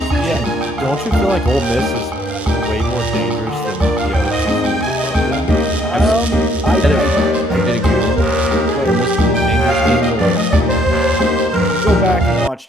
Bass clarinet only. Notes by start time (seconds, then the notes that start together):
0.11 A#2
0.78 D3
1.11 F2
1.45 D#2
2.13 G2
2.46 A#2
2.80 A#2
3.47 D3
3.81 D#3
4.14 G#2
4.82 C3
5.15 D#3
5.49 D#2
5.99 D#2
6.33 D#2
6.67 D#2
6.84 D#2
7.51 G2
7.84 A#2
8.18 D#2
8.85 G2
9.18 A#2
9.52 D#2
10.19 G2
10.53 A#2
10.86 D#2
11.55 G2
11.87 A#2
12.21 A#2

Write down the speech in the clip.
fishing yeah. don't you feel like Ole miss is way more dangerous than the other two schools above them um i it, i i do but Ole miss dangerous team in the world if you go back and watch